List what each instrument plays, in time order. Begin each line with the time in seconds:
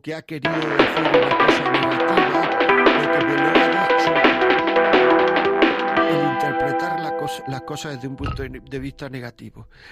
0.45 detuned saw bass E1, analog synth pad E4, synth pluck E4, kick, closed hi-hat
0.53 snare
0.62 closed hi-hat, shaker
0.71 snare, shaker
0.77 analog synth pad B4, snare, closed hi-hat
0.88 shaker
0.97 snare, closed hi-hat, shaker
1.05 snare, closed hi-hat
1.13 synth pluck B4, analog synth pad G5, snare, closed hi-hat
1.22 snare, closed hi-hat
1.31 detuned saw bass B1, synth pluck E4, kick, snare, closed hi-hat, shaker
1.40 synth stab B3 E4 G4, snare, closed hi-hat
1.48 synth pluck E4, snare, closed hi-hat
1.57 kick, shaker
1.66 synth pluck F#4, closed hi-hat, open hi-hat, shaker
1.74 snare
1.83 detuned saw bass E1, synth pluck E4, kick, closed hi-hat
1.91 snare, closed hi-hat
2.00 synth pluck B4, snare, closed hi-hat, shaker
2.09 closed hi-hat, shaker
2.17 synth pluck F#4, snare, closed hi-hat
2.26 snare, shaker
2.34 synth pluck E4, closed hi-hat, shaker
2.43 detuned saw bass D#1, snare, closed hi-hat
2.52 closed hi-hat
2.60 snare
2.69 detuned saw bass D2, synth stab B3 E4 G4, synth pluck G4, kick, closed hi-hat, shaker
2.78 synth stab B3 E4 G4
2.86 synth pluck E4, snare, closed hi-hat
2.95 kick, snare, closed hi-hat, shaker
3.03 detuned saw bass F#1, closed hi-hat, open hi-hat, shaker
3.21 detuned saw bass E1, ambient pad G3 E4 B4, synth pluck E4, kick, closed hi-hat
3.29 snare
3.38 closed hi-hat, shaker
3.47 snare, shaker
3.55 snare, closed hi-hat
3.64 shaker
3.72 closed hi-hat, shaker
3.81 closed hi-hat
3.90 synth pluck B4, snare, closed hi-hat
3.98 snare
4.07 detuned saw bass B1, synth pluck E4, kick, closed hi-hat, shaker
4.16 synth stab B3 E4 G4, snare
4.24 synth pluck E4, snare, closed hi-hat
4.33 kick, shaker
4.41 synth pluck F#4, closed hi-hat, open hi-hat, shaker
4.50 snare
4.59 synth pluck E4, kick, closed hi-hat, open hi-hat
4.67 snare
4.76 detuned saw bass E2, synth pluck B4, closed hi-hat, shaker
4.84 snare, shaker
4.93 synth pluck F#4, snare, closed hi-hat
5.02 shaker
5.10 synth pluck E4, closed hi-hat, shaker
5.19 snare, closed hi-hat
5.28 closed hi-hat
5.36 snare
5.45 synth pluck G4, kick, closed hi-hat, shaker
5.62 detuned saw bass E1, synth pluck E4, snare, closed hi-hat
5.71 kick, snare, shaker
5.79 closed hi-hat, open hi-hat, shaker
5.88 closed hi-hat
5.97 detuned saw bass E1, synth stab B3 E4 G4, synth pluck E4, analog synth pad E4, kick, crash
6.02 analog synth pad B4
6.07 analog synth pad G5